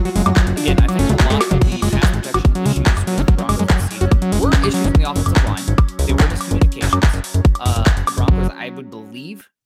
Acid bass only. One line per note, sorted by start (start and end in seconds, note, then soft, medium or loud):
0.05 0.09 F#3 loud
0.16 0.22 G#3 medium
0.26 0.30 G#3 loud
0.37 0.46 F#3 medium
0.68 0.72 F#4 medium
0.89 0.98 F#3 loud
0.99 1.09 C#4 medium
1.09 1.13 A3 medium
1.20 1.26 A3 medium
1.30 1.40 G#3 loud
1.51 1.58 F#3 medium
1.61 1.68 F#3 medium
1.72 1.76 F#3 loud
1.82 1.89 G#3 medium
1.93 1.97 G#3 loud
2.03 2.13 F#3 medium
2.34 2.38 F#4 medium
2.55 2.65 F#3 loud
2.66 2.72 G#3 medium
3.07 3.19 F#3 medium
3.18 3.22 F#4 medium
3.28 3.35 F#3 medium
3.39 3.43 F#3 loud
3.49 3.56 G#3 medium
3.59 3.63 G#3 loud
3.70 3.80 F#3 medium
4.01 4.05 F#4 medium
4.22 4.32 F#3 loud
4.32 4.39 G#3 medium
4.74 4.86 F#3 medium
4.84 4.88 F#4 medium
8.28 8.47 F#3 loud